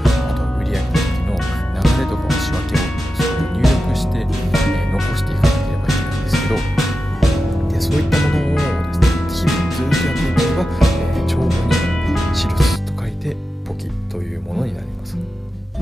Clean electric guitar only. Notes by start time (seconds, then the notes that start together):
0.05 B3
0.94 C#5
1.39 F#4
1.85 D#4
2.30 F#4
2.74 C#5
3.19 F#4
3.64 F#3
4.54 A#4
4.99 F#4
5.43 C#4
5.89 F#4
6.34 A#4
6.78 F#4
7.23 E3
8.12 B4
8.57 G#4
9.02 E4
9.47 G#4
9.91 B4
10.36 G#4
10.81 E3
11.71 B4
12.15 G#4
12.61 E4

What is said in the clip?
あとは売り上げた時の流れとかを仕分けをその入力して、えー、残していかなければいけないんですけどでそういったものをですね日々ずっとやっていくのが、えー、帳簿に記すと書いて簿記というものになります。